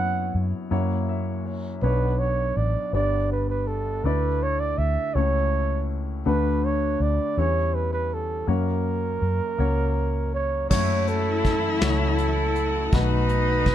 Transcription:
0.00 0.67 F#1 soft
0.00 0.30 F#2 medium
0.00 0.67 F#2 soft
0.00 0.30 B3 medium
0.00 0.30 E4 medium
0.00 0.30 F#4 medium
0.00 0.30 C#5 medium
0.00 0.44 F#5 medium
0.35 0.52 F#2 medium
0.71 1.79 F#1 medium
0.71 1.79 F#2 medium
0.71 1.41 A#3 medium
0.71 1.41 E4 medium
0.71 1.42 F#4 medium
0.71 1.42 C#5 medium
1.09 1.43 E5 medium
1.46 1.80 C#5 medium
1.82 2.53 B1 medium
1.82 2.91 B1 medium
1.82 2.91 B2 soft
1.82 2.53 B3 medium
1.82 2.53 D4 medium
1.82 2.54 F#4 medium
1.82 2.21 B4 medium
1.82 2.54 C#5 medium
2.19 2.58 C#5 medium
2.57 2.74 A1 medium
2.57 2.94 D5 medium
2.93 4.00 G1 medium
2.93 4.01 G1 medium
2.93 4.01 G2 medium
2.93 3.64 B3 medium
2.93 3.64 D4 soft
2.93 3.64 G4 soft
2.93 3.65 D5 medium
2.93 3.29 D5 medium
3.32 3.49 B4 medium
3.50 3.69 B4 medium
3.67 4.07 A4 medium
4.04 4.74 D2 medium
4.04 5.12 D2 soft
4.04 5.12 D3 soft
4.04 4.75 A3 medium
4.04 4.75 D4 medium
4.04 4.75 E4 medium
4.04 4.45 B4 medium
4.04 4.75 D5 medium
4.43 4.61 C#5 medium
4.60 4.80 D5 medium
4.78 4.96 D2 medium
4.78 5.16 E5 medium
5.15 6.22 C#2 medium
5.15 6.22 C#3 medium
5.15 5.85 A3 medium
5.15 5.85 C#4 medium
5.15 5.86 E4 medium
5.15 5.98 C#5 medium
5.15 5.86 C#5 medium
6.26 6.96 D2 medium
6.26 7.33 D2 medium
6.26 7.33 D3 medium
6.26 6.96 A3 medium
6.26 6.96 D4 medium
6.26 6.97 F#4 medium
6.26 6.66 B4 medium
6.26 6.97 B4 medium
6.65 7.04 C#5 medium
7.00 7.18 D2 medium
7.00 7.40 D5 medium
7.37 8.44 E2 medium
7.37 8.45 E3 medium
7.37 8.07 G3 medium
7.37 8.08 C#4 medium
7.37 8.08 E4 medium
7.37 8.08 C#5 medium
7.37 7.76 C#5 medium
7.75 7.92 B4 medium
7.93 8.15 B4 medium
8.14 8.49 A4 medium
8.47 10.66 F#1 soft
8.47 9.18 F#2 medium
8.47 10.67 F#2 soft
8.47 9.18 A#3 medium
8.47 9.18 C#4 medium
8.47 9.18 F#4 medium
8.47 10.30 A#4 medium
8.47 9.18 C#5 medium
9.22 9.39 F#2 medium
9.58 10.66 C#2 medium
9.58 10.29 A#3 medium
9.58 10.29 C#4 medium
9.58 10.30 F#4 medium
9.58 10.30 C#5 medium
10.34 10.69 C#5 medium
10.70 12.89 F#1 medium
10.70 11.78 F#2 medium
10.70 12.89 F#2 medium
10.70 12.91 E3 medium
10.70 13.74 F#3 medium
10.70 11.41 A3 medium
10.70 12.91 A3 medium
10.70 12.91 C#4 medium
10.70 11.41 E4 medium
10.70 12.95 E4 medium
10.70 11.41 F#4 medium
10.70 13.74 F#4 medium
10.70 11.10 C#5 medium
10.70 11.41 C#5 medium
10.70 kick medium
10.70 crash medium
11.07 11.82 A4 medium
11.07 closed hi-hat medium
11.45 kick medium
11.45 closed hi-hat soft
11.81 12.88 C#2 medium
11.81 12.52 A3 medium
11.81 12.52 E4 medium
11.81 12.52 F#4 medium
11.81 12.96 A4 medium
11.81 12.52 C#5 medium
11.81 snare medium
11.81 closed hi-hat medium
12.18 closed hi-hat soft
12.56 closed hi-hat soft
12.92 13.74 B1 medium
12.92 13.74 B2 medium
12.92 13.74 D#3 medium
12.92 13.74 A3 medium
12.92 13.62 A3 medium
12.92 13.74 B3 medium
12.92 13.63 D#4 medium
12.92 13.74 D#4 medium
12.92 13.63 F#4 medium
12.92 13.63 B4 medium
12.92 13.74 B4 medium
12.92 kick medium
12.92 closed hi-hat medium
13.29 closed hi-hat soft
13.66 kick medium
13.66 closed hi-hat soft

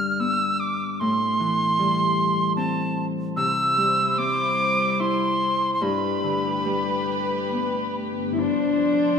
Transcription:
0.00 1.05 G2 soft
0.00 1.05 D3 soft
0.00 1.05 G3 soft
0.00 0.19 B3 soft
0.00 0.21 F6 medium
0.19 2.63 B3 soft
0.19 0.61 E6 medium
0.60 1.01 D6 medium
1.00 3.42 A2 soft
1.00 2.56 C6 medium
1.40 3.42 E3 soft
1.79 3.42 G3 soft
2.56 4.17 C4 soft
2.56 3.06 A5 medium
3.36 5.88 C3 soft
3.36 5.80 G3 medium
3.36 5.80 E4 medium
3.36 5.80 C5 medium
3.36 4.20 E6 medium
3.77 5.88 G3 soft
4.18 7.18 C4 soft
4.18 4.92 D6 medium
4.92 5.02 D6 medium
4.99 7.61 E4 soft
4.99 5.73 C6 medium
5.74 5.84 C6 soft
5.81 8.44 G2 soft
5.81 8.36 A3 medium
5.81 8.36 G4 medium
5.81 8.36 B4 medium
5.81 7.96 B5 medium
6.23 8.44 D3 soft
6.65 8.44 G3 soft
7.52 9.19 B3 soft
8.33 8.40 E4 soft
8.39 9.19 F3 medium
8.39 9.19 D4 medium
8.39 9.19 C5 medium

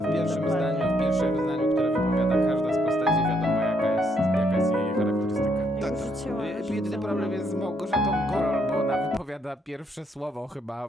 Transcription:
0.00 0.47 G#2 soft
0.00 0.47 E5 soft
0.04 0.41 E3 soft
0.04 0.41 C#4 soft
0.04 0.42 G#4 soft
0.04 0.44 D#5 medium
0.43 0.80 E3 soft
0.43 0.80 C#4 soft
0.43 0.80 G#4 soft
0.43 0.63 C#5 medium
0.62 0.82 E5 medium
0.81 1.21 B1 soft
0.81 1.01 D#5 medium
1.00 1.20 C#5 medium
1.19 1.57 D#3 soft
1.19 1.57 D#4 soft
1.19 1.57 G#4 soft
1.19 1.37 B4 medium
1.38 1.59 B4 medium
1.58 1.93 D#3 soft
1.58 1.94 D#4 soft
1.58 1.94 G#4 soft
1.58 1.78 C#5 medium
1.77 1.96 D#5 medium
1.95 2.33 B1 soft
1.95 2.15 B4 medium
2.12 2.33 C#5 medium
2.31 2.68 D#3 soft
2.31 2.68 D#4 soft
2.31 2.68 G#4 soft
2.31 2.70 D#5 medium
2.69 3.04 D#3 soft
2.69 3.05 D#4 soft
2.69 3.05 G#4 soft
2.69 2.89 E5 medium
2.88 3.07 D#5 medium
3.07 3.44 A1 soft
3.07 3.26 G#5 medium
3.25 3.44 F#5 medium
3.44 3.79 A3 soft
3.44 3.79 C#4 soft
3.44 3.79 E4 soft
3.44 3.63 E5 medium
3.62 3.81 D#5 medium
3.79 4.15 A3 soft
3.79 4.15 C#4 soft
3.79 4.15 E4 soft
3.79 3.99 C#5 medium
3.98 4.17 F#5 medium
4.16 4.54 F#2 soft
4.16 4.36 E5 medium
4.34 4.54 D5 medium
4.54 4.91 A3 soft
4.54 4.92 D4 soft
4.54 4.92 F#4 soft
4.54 4.74 C#5 medium
4.74 4.95 B4 medium
4.94 5.37 G#2 soft
4.94 5.34 G#3 soft
4.94 5.34 D#4 soft
4.94 5.34 F#4 soft
4.94 5.37 C5 medium
5.36 5.79 C#2 soft
5.36 7.53 C#5 medium
5.81 6.22 G#3 soft
5.81 6.22 C#4 soft
5.81 6.23 E4 soft
6.27 6.65 G#3 soft
6.27 6.65 C#4 soft
6.27 6.65 E4 soft
6.69 7.09 G#2 soft
7.10 7.50 G#3 soft
7.10 7.50 C#4 soft
7.10 7.50 E4 soft
7.53 7.92 G#3 soft
7.53 7.92 C#4 soft
7.53 7.92 E4 soft
7.93 8.34 C#2 soft
7.93 8.14 G#5 medium
8.13 8.34 F#5 medium
8.33 8.70 G#3 soft
8.33 8.71 C#4 soft
8.33 8.71 E4 soft
8.33 8.54 E5 medium
8.53 8.74 D#5 medium
8.72 9.09 G#3 soft
8.72 9.10 C#4 soft
8.72 9.10 E4 soft
8.72 8.93 C#5 medium
8.92 9.12 F#5 medium
9.11 9.17 G#2 soft
9.11 9.17 E5 medium

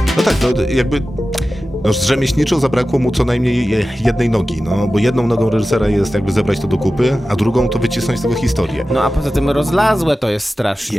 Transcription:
0.00 0.11 C2 medium
0.00 0.51 E3 medium
0.00 0.51 G3 medium
0.00 0.51 C4 medium
0.00 0.51 G4 medium
0.08 0.13 E4 medium
0.08 snare medium
0.08 clap loud
0.08 closed hi-hat medium
0.19 0.26 A4 loud
0.19 snare medium
0.19 closed hi-hat medium
0.30 0.44 G1 medium
0.30 0.35 E4 medium
0.30 snare medium
0.30 open hi-hat loud
0.41 0.46 E5 medium
0.41 snare medium
0.41 closed hi-hat medium
0.52 1.38 F1 medium
0.52 5.78 C3 medium
0.52 1.40 F3 medium
0.52 1.40 A3 medium
0.52 1.40 F4 medium
0.52 0.57 F4 medium
0.52 1.10 C5 loud
0.52 impact medium
0.63 0.68 F5 medium
0.74 0.77 F4 medium
0.85 0.88 C5 medium
0.96 1.01 F4 medium
1.07 1.14 A4 loud
1.18 1.23 F4 medium
1.18 1.76 A#4 medium
1.29 1.34 F5 medium
1.40 2.26 C2 medium
1.40 2.28 E3 medium
1.40 2.28 G3 medium
1.40 2.28 E4 medium
1.40 1.43 E4 medium
1.52 1.54 C5 medium
1.63 1.67 E4 medium
1.74 1.80 A4 loud
1.85 1.89 E4 medium
1.85 3.96 C5 medium
1.96 2.00 E5 medium
2.07 2.09 E4 medium
2.18 2.20 C5 loud
2.29 3.15 A#1 medium
2.29 3.16 F3 medium
2.29 3.16 A#3 medium
2.29 2.33 F4 medium
2.29 3.16 F4 medium
2.40 2.46 A4 loud
2.51 2.55 F4 medium
2.62 2.66 F5 medium
2.73 2.75 F4 medium
2.84 2.86 C5 loud
2.95 2.99 F4 medium
3.06 3.13 A4 loud
3.17 4.03 C2 medium
3.17 4.04 E3 medium
3.17 4.04 G3 medium
3.17 3.21 E4 medium
3.17 4.04 E4 medium
3.28 3.32 E5 medium
3.39 3.42 E4 medium
3.50 3.53 C5 loud
3.61 3.65 E4 medium
3.72 3.79 A4 loud
3.83 3.88 E4 medium
3.94 3.99 E5 medium
4.05 5.79 F1 medium
4.05 5.80 F3 medium
4.05 8.42 A3 medium
4.05 4.08 F4 medium
4.05 5.80 F4 medium
4.05 4.62 F5 medium
4.16 4.19 C5 loud
4.27 4.32 F4 medium
4.38 4.45 A4 loud
4.49 4.54 F4 medium
4.60 4.65 F5 medium
4.71 4.74 F4 medium
4.71 5.29 E5 medium
4.82 4.85 C5 loud
4.93 4.98 F4 medium
5.04 5.11 A4 medium
5.16 5.20 F4 medium
5.27 5.31 F5 medium
5.37 5.40 F4 medium
5.37 7.49 D5 medium
5.49 5.51 C5 loud
5.60 5.64 F4 medium
5.71 5.77 A4 medium
5.82 7.56 G1 medium
5.82 7.56 D3 medium
5.82 7.56 A#3 medium
5.82 5.86 F4 medium
5.82 7.56 G4 medium
5.93 5.97 F5 medium
6.04 6.06 F4 medium
6.15 6.17 C5 loud
6.26 6.30 F4 medium
6.37 6.44 A4 loud
6.48 6.52 F4 medium
6.59 6.63 F5 medium
6.70 6.73 F4 medium
6.81 6.84 C5 medium
6.92 6.96 F4 medium
7.03 7.10 A4 loud
7.14 7.18 F4 medium
7.25 7.29 F5 medium
7.36 7.39 F4 medium
7.47 7.50 C5 loud
7.58 8.44 F1 medium
7.58 10.11 C3 medium
7.58 8.45 F3 medium
7.58 7.63 F4 medium
7.58 8.45 F4 medium
7.58 8.15 C5 medium
7.69 7.76 A4 medium
7.80 7.85 F4 medium
7.91 7.96 F5 medium
8.02 8.05 F4 medium
8.13 8.16 C5 loud
8.24 8.29 F4 medium
8.24 8.82 A#4 medium
8.35 8.42 A4 loud
8.46 9.32 C2 medium
8.46 9.34 E3 medium
8.46 9.34 G3 medium
8.46 8.51 E4 medium
8.46 9.34 E4 medium
8.57 8.62 E5 medium
8.68 8.71 E4 medium
8.79 8.82 C5 loud
8.90 8.95 E4 medium
8.90 10.11 C5 medium
9.02 9.08 A4 loud
9.13 9.17 E4 medium
9.24 9.28 E5 medium
9.35 10.11 A#1 medium
9.35 10.11 F3 medium
9.35 10.11 A#3 medium
9.35 10.11 F4 medium
9.35 9.37 F4 medium
9.46 9.48 C5 medium
9.57 9.61 F4 medium
9.68 9.74 A4 loud
9.79 9.83 F4 medium
9.90 9.94 F5 medium
10.01 10.04 F4 medium

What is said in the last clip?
No tak, no jakby. No, rzemieślniczo zabrakło mu co najmniej je- jednej nogi, no bo jedną nogą reżysera jest jakby zebrać to do kupy, a drugą to wycisnąć z tego historię. No a poza tym rozlazłe to jest strasznie.